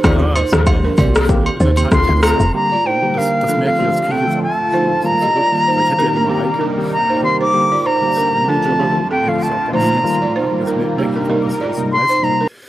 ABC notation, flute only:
X:1
M:4/4
L:1/16
Q:"Swing 16ths" 1/4=96
K:Gm
V:1 name="Flute"
z12 c'2 b2 | b2 g2 f3 f3 g2 a4 | b8- b2 z2 b2 c' d'- | d'2 b4 a4 g f a2 b2- |
b2 z8 z2 c'2 b2 |]